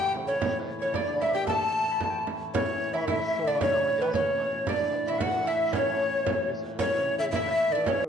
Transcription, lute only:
0.00 0.13 G4 medium
0.29 0.81 C#4 medium
0.82 0.95 C#4 medium
0.95 1.21 D4 medium
1.22 1.35 E4 medium
1.35 1.48 G4 medium
1.50 2.24 A4 medium
2.55 2.95 C#4 medium
2.94 3.07 E4 medium
3.08 3.47 E4 medium
3.47 3.60 D4 medium
3.61 4.01 C#4 medium
4.02 4.15 B3 medium
4.15 4.69 C#4 medium
4.69 5.08 D4 medium
5.08 5.20 E4 medium
5.21 5.47 F#4 loud
5.47 5.74 E4 medium
5.75 6.50 C#4 medium
6.83 7.36 C#4 medium
7.35 7.72 E4 loud
7.75 7.88 D4 medium
7.88 8.04 C#4 medium

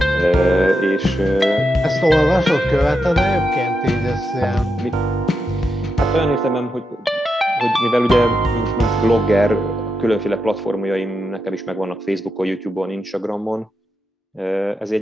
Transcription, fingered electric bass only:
0.00 0.24 D2 medium
0.34 0.62 C2 medium
1.04 1.33 C2 loud
1.58 2.00 C3 medium
2.10 2.38 C2 medium
2.64 3.06 C2 medium
3.16 3.44 G1 medium
3.86 4.15 G1 loud
4.41 4.82 G2 medium
4.92 5.21 G1 medium
5.47 5.88 G1 medium
5.98 6.26 G1 medium
8.09 8.25 G#1 medium
8.29 8.70 G#1 medium
8.80 13.08 G1 medium

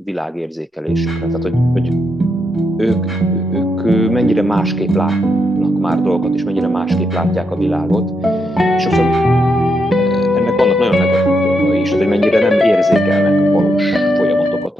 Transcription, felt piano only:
0.87 2.84 E2 soft
1.20 1.86 E3 soft
1.53 2.83 B2 soft
1.87 2.53 E3 soft
2.20 2.85 G3 soft
2.54 2.87 E3 soft
2.88 4.85 F#2 soft
3.21 3.87 F#3 soft
3.55 4.85 C#4 soft
3.88 4.53 F#3 soft
4.22 4.87 D4 soft
4.55 4.87 F#3 soft
4.89 6.86 G2 soft
5.23 5.88 B3 soft
5.56 6.86 D3 soft
5.90 6.55 B3 soft
6.23 6.88 D4 soft
6.57 6.89 B3 soft
6.90 8.87 F#2 soft
7.24 7.88 F#3 soft
7.57 8.87 D3 soft
7.90 8.55 F#3 soft
8.24 8.89 A3 soft
8.24 8.55 E5 soft
8.56 8.89 F#3 soft
8.56 8.88 A5 soft
8.90 10.88 E2 soft
9.25 10.55 B2 soft
9.57 10.87 E3 soft
9.91 10.89 G3 soft
10.92 12.89 F#2 medium
11.25 12.55 C#4 soft
11.59 12.89 D4 soft
11.92 12.89 F#4 soft
12.92 14.66 G2 medium
13.27 14.56 D3 soft
13.59 14.66 G3 soft
13.93 14.66 B3 soft

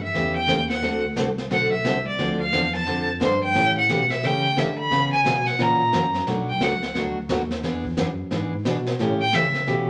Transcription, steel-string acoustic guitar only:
0.14 0.36 C#3 medium
0.14 0.36 E3 medium
0.14 0.36 A3 medium
0.14 0.36 C#4 medium
0.14 0.36 G4 medium
0.47 0.59 C#3 medium
0.47 0.59 E3 medium
0.47 0.60 A3 medium
0.47 0.60 C#4 medium
0.47 0.60 G4 medium
0.82 1.04 D3 medium
0.82 1.04 A3 medium
0.82 1.04 C4 medium
0.82 1.04 F#4 medium
0.82 1.04 A4 medium
1.16 1.28 D3 medium
1.16 1.28 A3 medium
1.16 1.28 C4 medium
1.16 1.28 F#4 medium
1.16 1.28 A4 medium
1.50 1.72 D3 medium
1.50 1.72 A3 medium
1.50 1.72 C4 medium
1.50 1.72 F#4 medium
1.50 1.73 A4 medium
1.84 1.96 D3 medium
1.84 1.96 A3 medium
1.84 1.96 C4 medium
1.84 1.96 F#4 medium
1.84 1.97 A4 medium
2.19 2.40 D3 medium
2.19 2.40 F3 medium
2.19 2.41 C4 medium
2.19 2.41 D4 medium
2.19 2.41 A4 medium
2.52 2.64 D3 medium
2.52 2.64 F3 medium
2.52 2.65 C4 medium
2.52 2.64 D4 medium
2.52 2.65 A4 medium
2.86 3.08 D3 medium
2.86 3.08 F3 medium
2.86 3.08 C4 medium
2.86 3.09 D4 medium
2.86 3.09 A4 medium
3.20 3.32 D3 medium
3.20 3.32 F3 medium
3.20 3.32 C4 medium
3.20 3.32 D4 medium
3.20 3.33 A4 medium
3.54 3.76 C#3 medium
3.54 3.76 E3 medium
3.54 3.76 A3 medium
3.54 3.77 C#4 medium
3.54 3.77 G4 medium
3.89 4.00 C#3 medium
3.89 4.00 E3 medium
3.89 4.01 A3 medium
3.89 4.01 C#4 medium
3.89 4.01 G4 medium
4.23 4.44 C#3 medium
4.23 4.44 E3 medium
4.23 4.45 A3 medium
4.23 4.45 C#4 medium
4.23 4.45 G4 medium
4.56 4.68 C#3 medium
4.56 4.68 E3 medium
4.56 4.69 A3 medium
4.56 4.69 C#4 medium
4.56 4.69 G4 medium
4.91 5.12 C#3 medium
4.91 5.13 E3 medium
4.91 5.13 B3 medium
4.91 5.13 C#4 medium
4.91 5.13 G#4 medium
5.25 5.36 C#3 medium
5.25 5.36 E3 medium
5.25 5.37 B3 medium
5.25 5.37 C#4 medium
5.25 5.37 G#4 medium
5.59 5.80 C#3 medium
5.59 5.80 E3 medium
5.59 5.81 A#3 medium
5.59 5.81 C#4 medium
5.59 5.81 F#4 medium
5.92 6.04 C#3 medium
5.92 6.04 E3 medium
5.92 6.04 A#3 medium
5.92 6.05 C#4 medium
5.92 6.05 F#4 medium
6.27 6.48 B2 medium
6.27 6.48 F#3 medium
6.27 6.49 A3 medium
6.27 6.49 D4 medium
6.27 6.49 F#4 medium
6.61 6.72 B2 medium
6.61 6.73 F#3 medium
6.61 6.73 A3 medium
6.61 6.73 D4 medium
6.61 6.73 F#4 medium
6.95 7.16 B2 medium
6.95 7.17 F#3 medium
6.95 7.17 A3 medium
6.95 7.17 D4 medium
6.95 7.17 F#4 medium
7.29 7.41 B2 medium
7.29 7.41 F#3 medium
7.29 7.41 A3 medium
7.29 7.41 D4 medium
7.29 7.41 F#4 medium
7.63 7.84 E3 medium
7.63 7.85 B3 medium
7.63 7.85 D4 medium
7.63 7.85 G#4 medium
7.97 8.08 E3 medium
7.97 8.08 B3 medium
7.97 8.09 D4 medium
7.97 8.09 G#4 medium
8.31 8.52 E3 medium
8.31 8.53 B3 medium
8.31 8.53 D4 medium
8.31 8.53 G#4 medium
8.65 8.76 E3 medium
8.65 8.77 B3 medium
8.65 8.77 D4 medium
8.65 8.77 G#4 medium
8.99 9.21 C#3 medium
8.99 9.21 E3 medium
8.99 9.21 A3 medium
8.99 9.21 C#4 medium
8.99 9.21 G4 medium
9.32 9.44 C#3 medium
9.32 9.44 E3 medium
9.32 9.44 A3 medium
9.32 9.45 C#4 medium
9.32 9.45 G4 medium
9.67 9.88 C#3 medium
9.67 9.88 E3 medium
9.67 9.88 A3 medium
9.67 9.88 C#4 medium
9.67 9.89 G4 medium

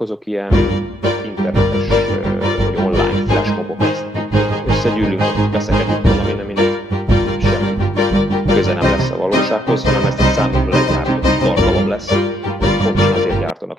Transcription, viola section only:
0.52 0.67 G3 soft
0.52 0.67 F4 soft
0.68 0.75 G3 soft
0.68 0.75 F4 soft
1.03 1.20 G3 soft
1.03 1.19 F4 soft
1.38 1.45 G3 soft
1.38 1.45 F4 soft
1.54 1.71 G3 soft
1.54 1.71 F4 soft
1.72 1.79 G3 soft
1.72 1.79 F4 soft
1.89 2.06 G3 soft
1.89 2.06 F4 soft
2.07 2.14 G3 soft
2.07 2.14 F4 soft
2.25 2.32 G3 soft
2.25 2.32 F4 soft
2.42 2.58 G3 soft
2.42 2.58 F4 soft
2.60 2.67 G3 soft
2.60 2.67 F4 soft
2.78 2.85 G3 soft
2.78 2.84 F4 soft
2.95 3.11 G3 soft
2.95 3.11 F4 soft
3.13 3.19 G3 soft
3.13 3.19 F4 soft
3.30 3.45 D#3 soft
3.30 3.45 D#4 soft
3.48 3.54 D#3 soft
3.48 3.54 D#4 soft
3.81 3.97 D#3 medium
3.81 3.97 D#4 soft
4.16 4.23 D#3 soft
4.16 4.23 D#4 soft
4.33 4.49 D#3 soft
4.33 4.49 D#4 soft
4.51 4.58 D#3 soft
4.51 4.58 D#4 soft
4.68 4.84 D#3 soft
4.68 4.84 D#4 soft
4.85 4.92 D#3 soft
4.85 4.92 D#4 soft
5.02 5.09 D#3 soft
5.02 5.09 D#4 soft
5.18 5.35 D#3 soft
5.18 5.35 D#4 soft
5.36 5.43 D#3 soft
5.36 5.43 D#4 soft
5.53 5.60 D#3 soft
5.53 5.60 D#4 soft
5.71 5.87 D#3 medium
5.71 5.87 D#4 soft
5.89 5.96 D#3 soft
5.89 5.95 D#4 soft
6.05 6.21 G3 medium
6.05 6.21 F4 medium
6.23 6.30 G3 soft
6.23 6.30 F4 soft
6.57 6.73 G3 medium
6.57 6.73 F4 medium
6.92 6.98 G3 soft
6.92 6.99 F4 soft
7.09 7.25 G3 medium
7.09 7.25 F4 medium
7.26 7.33 G3 soft
7.26 7.33 F4 soft
7.44 7.60 G3 medium
7.44 7.60 F4 medium
7.61 7.68 G3 soft
7.61 7.68 F4 soft
7.80 7.86 G3 soft
7.80 7.86 F4 soft
7.96 8.12 G3 medium
7.96 8.12 F4 medium
8.13 8.20 G3 soft
8.13 8.20 F4 soft
8.31 8.38 G3 soft
8.31 8.38 F4 soft
8.48 8.64 G3 medium
8.48 8.64 F4 soft
8.66 8.72 G3 soft
8.66 8.72 F4 soft
8.82 8.98 G3 medium
8.82 8.98 D#4 medium
9.00 9.07 G3 soft
9.00 9.07 D#4 soft
9.35 9.50 G3 medium
9.35 9.50 D#4 medium
9.69 9.76 G3 soft
9.69 9.76 D#4 soft
9.86 10.02 G3 medium
9.86 10.02 D#4 medium
10.04 10.10 G3 soft
10.04 10.10 D#4 soft
10.21 10.36 G3 medium
10.21 10.36 D#4 medium
10.38 10.45 G3 soft
10.38 10.45 D#4 soft
10.55 10.62 G3 medium
10.55 10.61 D#4 soft
10.72 10.88 G3 medium
10.72 10.88 D#4 medium
10.90 10.97 G3 soft
10.90 10.96 D#4 soft
11.08 11.14 G3 soft
11.08 11.14 D#4 medium
11.25 11.41 G3 medium
11.25 11.41 D#4 medium
11.42 11.49 G3 soft
11.42 11.49 D#4 soft
11.59 11.75 G3 medium
11.59 11.75 F4 medium
11.77 11.84 G3 soft
11.77 11.84 F4 soft
12.11 12.27 G3 medium
12.11 12.27 F4 medium
12.46 12.53 G3 soft
12.46 12.53 F4 soft
12.63 12.79 G3 medium
12.63 12.79 F4 medium
12.81 12.88 G3 soft
12.81 12.88 F4 soft
12.97 13.13 G3 medium
12.97 13.13 F4 medium
13.15 13.22 G3 soft
13.15 13.21 F4 soft
13.33 13.39 G3 soft
13.33 13.40 F4 soft

